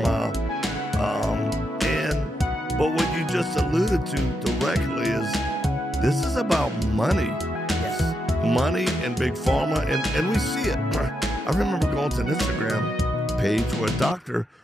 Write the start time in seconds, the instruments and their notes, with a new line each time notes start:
Already playing: analog synth pad B3
0.05 analog synth bass A1, analog synth pad C#3 A3 E4, analog polysynth C#4 A4 B4, soft synth lead E5, kick, closed hi-hat
0.34 analog synth bass A1, closed hi-hat
0.49 soft synth lead G#5
0.64 analog synth bass A1, soft synth lead F#5, snare, clap, closed hi-hat
0.93 analog synth bass A2, kick, closed hi-hat
1.23 analog synth bass A1, soft synth lead E5, closed hi-hat
1.37 analog synth bass A2
1.52 analog synth bass A1, closed hi-hat
1.81 analog synth bass A1, soft synth lead E5, snare, clap, closed hi-hat
2.11 analog synth bass A1, closed hi-hat
2.40 analog synth bass B1, analog synth pad D#3 F#3 F#4, analog polysynth D#4 F#4 B4, soft synth lead F#5, kick, closed hi-hat
2.70 analog synth bass B1, closed hi-hat
2.85 soft synth lead A5
2.99 analog synth bass B1, soft synth lead G#5, snare, clap, closed hi-hat
3.29 analog synth bass B2, soft synth lead F#5, closed hi-hat
3.58 analog synth bass B1, kick, closed hi-hat
3.73 analog synth bass B2
3.88 analog synth bass B1, closed hi-hat
4.17 analog synth bass B1, snare, closed hi-hat
4.46 analog synth bass B1, snare, closed hi-hat
4.61 snare
4.76 analog synth bass C#2, analog synth pad C#3 G#3 E4, analog polysynth C#4 E4 B4, soft synth lead E5, kick, closed hi-hat
5.05 analog synth bass C#2, closed hi-hat
5.20 soft synth lead G#5
5.35 analog synth bass C#2, snare, clap, closed hi-hat
5.64 analog synth bass C#3, soft synth lead F#5, kick, closed hi-hat
5.93 analog synth bass C#2, closed hi-hat
6.08 analog synth bass C#3
6.23 analog synth bass C#2, soft synth lead E5, closed hi-hat
6.52 analog synth bass C#2, snare, clap, closed hi-hat
6.82 analog synth bass C#2, closed hi-hat
7.11 analog synth bass E2, analog synth pad E3 B3 F#4, analog polysynth E4 F#4 G#4, soft synth lead E5, kick, closed hi-hat
7.40 analog synth bass E2, closed hi-hat
7.55 soft synth lead G#5
7.70 analog synth bass E2, soft synth lead F#5, snare, clap, closed hi-hat
7.99 analog synth bass E3, kick, closed hi-hat
8.29 analog synth bass E2, soft synth lead E5, kick, closed hi-hat
8.43 analog synth bass E3
8.58 analog synth bass E2, closed hi-hat
8.87 analog synth bass E2, snare, clap, closed hi-hat
9.17 analog synth bass E2, closed hi-hat
9.46 analog synth bass A1, analog synth pad C#3 A3 E4, analog polysynth C#4 A4 B4, soft synth lead E5, kick, closed hi-hat
9.76 analog synth bass A1, closed hi-hat
9.91 soft synth lead G#5
10.05 analog synth bass A1, snare, clap, closed hi-hat
10.34 analog synth bass A2, soft synth lead F#5, kick, closed hi-hat
10.64 analog synth bass A1, soft synth lead E5, closed hi-hat
10.79 analog synth bass A2
10.93 analog synth bass A1, closed hi-hat
11.08 soft synth lead G#5
11.23 analog synth bass A1, snare, clap, closed hi-hat
11.52 analog synth bass A1, soft synth lead F#5, closed hi-hat
11.82 analog synth bass B1, analog synth pad D#3 F#3 F#4, analog polysynth D#4 F#4 B4, soft synth lead D#5, kick, closed hi-hat
12.11 analog synth bass B1, closed hi-hat
12.26 soft synth lead F#5
12.40 analog synth bass B1, soft synth lead C#5, snare, clap, closed hi-hat
12.70 analog synth bass B2, soft synth lead D#5, closed hi-hat
12.99 analog synth bass B1, kick, closed hi-hat
13.14 analog synth bass B2
13.29 analog synth bass B1, closed hi-hat
13.58 analog synth bass B1, snare, closed hi-hat
13.73 snare
13.87 analog synth bass B1, snare, closed hi-hat
14.02 snare